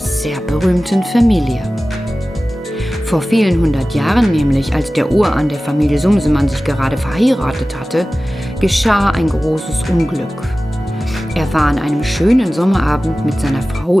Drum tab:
HH |oo--oo--oo--oo-o|oo--oo--oo--oo-o|oo--oo--oo--oo-o|oo--oo-ooo--oo-o|
SH |x-xxx-xxx-xxx-xx|x-xxx-xxx-xxx-xx|x-xxx-xxx-xxx-xx|x-xxx-xxx-xxx-xx|
CL |----------------|----------------|----------------|----------------|
CP |----x--------x--|----x--------x--|----x--------x--|----x--------x--|
BD |o---o---o---o---|o---o---o---o---|o---o---o---o---|o---o---o---o---|

HH |oo--oo--oo--oo-o|oo--oo--oo--oo-o|
SH |x-xxx-xxx-xxx-xx|x-xxx-xxx-xxx-xx|
CL |-----x--------x-|-----x---------x|
CP |----x--------x--|----x--------x--|
BD |o---o---o---o---|o---o---o---o---|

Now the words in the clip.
sehr berühmten Familie. Vor vielen hundert Jahren nämlich, als der Urahn der Familie Sumsemann sich gerade verheiratet hatte, geschah ein großes Unglück. Er war an einem schönen Sommerabend mit seiner Frau